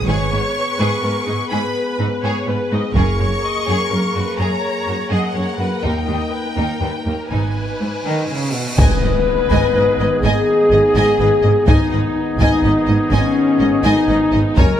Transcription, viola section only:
0.07 C#5
0.79 B4
1.03 A#4
1.26 G#4
1.51 B4
2.23 C#5
2.48 B4
2.72 D#5
2.96 A#4
3.20 C#5
3.44 D#5
3.68 C#5
3.91 A#4
4.15 B4
4.40 C#5
5.11 D#5
5.35 C#5
5.60 B4
5.84 A#4
6.08 D#5
6.32 B4
6.56 A#4
6.80 B4
7.06 A#4
7.30 B4
8.78 B4
10.23 G#4
11.68 D#4
12.40 D#4
13.12 C#4
13.84 D#4
14.57 A#4

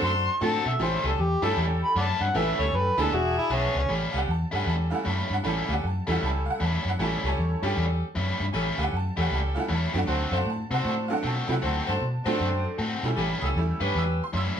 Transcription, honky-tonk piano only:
0.41 A3 C4 D4 F#4 A4
0.79 A3 C#4 E4 G4 A4
1.42 A3 C#4 E4 G4 A4
2.35 A3 C#4 E4 G4 A4
2.98 G#3 B3 D4 E4 G#4
4.13 F5
4.18 F#5
4.31 A5
4.55 F#5
4.69 A5
4.90 G3 A3 C#4 E4 F5
4.94 F#5
5.09 A5
5.34 F#5
5.44 G3 A3 C#4 E4
5.49 A5
5.73 F#5
5.87 A5
6.07 G3 A3 C#4 E4
6.12 F#5
6.26 A5
6.50 F#5
6.64 A5
6.89 F#5
7.00 G3 A3 C#4 E4 A5
7.26 C#5 A5
7.63 G3 A3 C#4 G4
8.83 F#5
8.97 A5
9.21 F#5
9.35 A5
9.55 G3 A3 C#4 E4 F5
9.60 F#5
9.74 A5
9.94 F#3 A3 C4 D4
9.98 F#5
10.12 A5
10.32 F5
10.36 F#5
10.50 A5
10.74 F#5
10.88 A5
11.08 F#3 A3 C4 D4 F5
11.13 F#5
11.27 A5
11.48 F#3 A3 C4 E4
11.52 F#5
11.66 A5
11.90 A5
12.26 F#3 A3 C4 D4
13.04 G3 A3 C#4 E4
13.46 E6
13.57 G3 A3 C#4 E4
13.99 E6
14.24 C6
14.37 E6

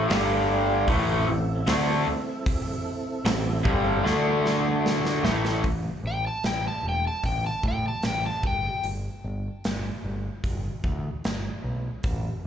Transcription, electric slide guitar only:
6.07 G5
6.27 A5
6.46 G5
6.68 A5
6.89 G5
7.07 A5
7.26 G5
7.47 A5
7.68 G5
7.88 A5
8.06 G5
8.26 A5
8.47 G5

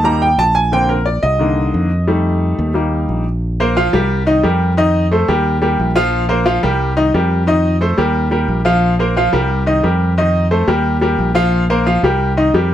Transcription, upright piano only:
0.04 G3 A#3 D#4 A#5
0.22 G5
0.39 A5
0.55 G#5
0.72 D3 A#3 C4 G5
0.89 A#4
1.06 D5
1.23 D#5
1.39 D3 D#3 A#3
2.07 G3 A3 D#4
2.74 G3 A#3 D#4
3.60 A#3 A#4 C5
3.76 F3 F4 F5
3.93 G3 G4 A#4
4.26 D#3 D#4 D#5
4.43 G3 G4 A#4
4.77 D#3 D#4 D#5
5.11 A3 A4 C5
5.28 G3 G4 A#4
5.62 G3 G4 A#4
5.96 F3 F4 F5
6.29 A#3 A#4 C5
6.45 F3 F4 F5
6.63 G3 G4 A#4
6.97 D#3 D#4 D#5
7.14 G3 G4 A#4
7.47 D#3 D#4 D#5
7.81 A3 A4 C5
7.98 G3 G4 A#4
8.31 G3 G4 A#4
8.65 F3 F4 F5
8.99 A#3 A#4 C5
9.16 F3 F4 F5
9.33 G3 G4 A#4
9.66 D#3 D#4 D#5
9.83 G3 G4 A#4
10.18 D#3 D#4 D#5
10.51 A3 A4 C5
10.68 G3 G4 A#4
11.01 G3 G4 A#4
11.35 F3 F4 F5
11.70 A#3 A#4 C5
11.86 F3 F4 F5
12.04 G3 G4 A#4
12.37 D#3 D#4 D#5
12.54 G3 G4 A#4

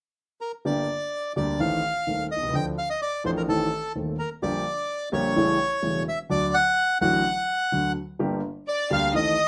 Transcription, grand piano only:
0.65 G1 G2 D3 G3 A#3 G4
1.36 D2 D3 G3 A#3 G4
1.59 A1 A2 D#3 A3 C4 A4
2.07 D#1 D#2 D#3 A3 C4 A4
2.36 B1
2.43 C2
2.48 C#2
2.53 D2 D3 F3 C4 D4 A4
3.24 A1 A2 F3 C4 D4 A4
3.48 A1 A2 D#3 A3 C4 A4
3.95 D#1 D#2 D#3 A3 C4 A4
4.42 A#1 A#2 D3 G3 A#3 G4
5.12 A#1 A#2 D3 G3 A#3 G4
5.36 A1 A2 C#3 G3 A3 E4
5.82 E1 E2 C#3 G3 A3 E4
6.29 D2 D3 F#3 A3 F#4
7.01 A1 A2 D3 F#3 A3 F#4
7.72 D2 D3 F#3 A3 F#4
8.19 G1 G2 D3 G3 A#3 G4
8.90 D2 D3 G3 A#3 G4
9.13 A1 A2 D#3 A3 C4 A4

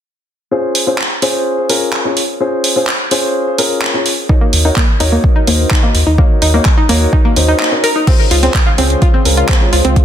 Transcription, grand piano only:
0.51 C#4 F4 G#4 C5
0.87 C#4 F4 G#4 C5
1.22 C#4 F4 G#4 C5
1.70 C#4 F4 G#4 A#4
2.05 C#4 F4 G#4 C#5
2.40 C#4 F4 G#4 C5
2.76 C#4 F4 G#4 C5
3.11 C#4 F4 G#4 C5
3.59 C#4 F4 G#4 A#4
3.94 C#4 F4 G#4 C#5
4.29 D#4 F#4 A#4 C#5
4.65 D#4 F#4 A#4 C#5
5.00 D#4 F#4 A#4 C#5
5.47 D#4 F#4 A#4 C5
5.83 D#4 F#4 A#4 D#5
6.18 D#4 F#4 A#4 C#5
6.54 D#4 F#4 A#4 C#5
6.89 D#4 F#4 A#4 C#5
7.36 D#4 F#4 A#4 C5
7.72 D#4 F#4 A#4 D#5
8.07 C#4 F4 G#4 C5
8.43 C#4 F4 G#4 C5
8.78 C#4 F4 G#4 C5
9.25 C#4 F4 G#4 A#4
9.61 C#4 F4 G#4 C#5
9.96 C#4 F4 G#4 C5

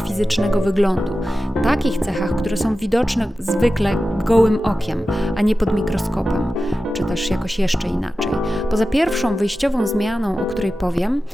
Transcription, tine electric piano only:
0.37 A3 C4 G4 D5
0.96 A3 C4 G4 B4
1.55 F3 D4 E4 C5
1.84 F3 D4 E4 C5
2.14 F3 D4 E4 C5
3.48 F3 D4 E4 C5
3.90 A3 C4 G4 B4
4.36 A3 C4 G4 A4
5.07 A3 C4 G4 B4
5.67 A3 C4 G4 A4
6.25 A3 D4 F4 B4
6.55 A3 D4 F4 G4
6.84 A3 D4 F4 B4
8.18 A3 D4 F4 G4
8.32 A3 C4 G4 B4
9.07 A3 C4 G4 C5
9.79 A3 C4 G4 B4
10.37 A3 C4 G4 B4

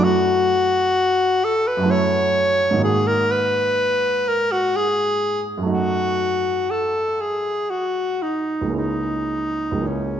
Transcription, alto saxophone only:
0.04 F#4
1.44 A4
1.67 B4
1.91 C#5
2.83 G#4
3.07 A#4
3.31 B4
4.28 A#4
4.52 F#4
4.76 G#4
5.71 F#4
6.71 A4
7.21 G#4
7.70 F#4
8.22 D#4
8.76 D#4
9.87 C#4

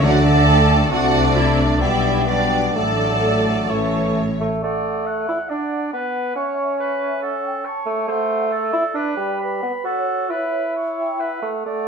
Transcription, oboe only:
0.03 D5
0.92 D5
1.80 D5
2.28 D5
2.75 D5
3.69 C#5
4.63 D5
5.06 F#5
5.49 D5
5.93 B4
6.35 C#5
6.80 B4
7.22 A4
7.65 C#5
8.09 C5
8.52 A4
8.96 B4
9.40 B5
9.84 A4
10.31 B4
10.76 C#5
11.20 B4
11.66 D5

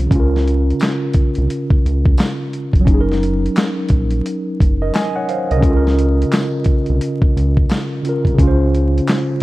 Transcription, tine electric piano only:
Already playing: C5
0.07 C#3
0.11 C#4
0.15 F4
0.20 A#4
2.81 F#3
2.85 C#4
2.90 D#4
2.94 G#4
3.01 A#4
4.82 A#4 D#5
4.95 D#5 G#5
5.16 C#5 F#5
5.29 C5 F5
5.52 A#4 D#5
5.56 C#3
5.61 C#4
5.66 F4
5.70 A4
5.76 A#4
8.02 C#3 C#4
8.06 F4 A#4
8.34 C#3
8.39 C#4 F4
8.47 C5

